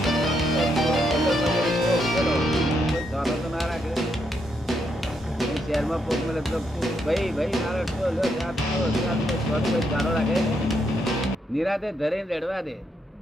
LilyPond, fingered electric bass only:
\new Staff \with { instrumentName = "Fingered electric bass" } { \clef bass \time 4/4 \key d \phrygian \tempo 4 = 168 ees,,8 ees,,8 ees,,8 ees,,8 ees,,4 ees,,8 c,8 | bes,,8 bes,,8 bes,,8 bes,,8 ees,,4 ees,,4 | d,,8 d,,8 c,4 d,,8 d,,8 a,,8 d,,8 | d,,4 d,,8 d,,8 d,,8 d,,8 c,4 |
d,,8 d,,8 c,4 d,,8 d,,8 a,,8 d,,8 | d,,4 d,,8 d,,8 d,,8 f,,8 g,,4 | d,,8 d,,8 c,4 d,,8 d,,8 a,,8 d,,8 | d,,4 d,,8 d,,8 d,,8 bes,,8 c,4 | }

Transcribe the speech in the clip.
તો જંગલમાં જઈને પોખ મેલો, એટલે કોઈ છાનો તો ના રાખે. અહીં શહેરમાં પોક મળે? ભાઈ ભાઈ નારાયણ શું લ્યો ચા પીઓ ચા પીઓ. તો તો કોઈ ચાનો રાખે નહીં ને. નિરાતે ધરીને રડવા દે.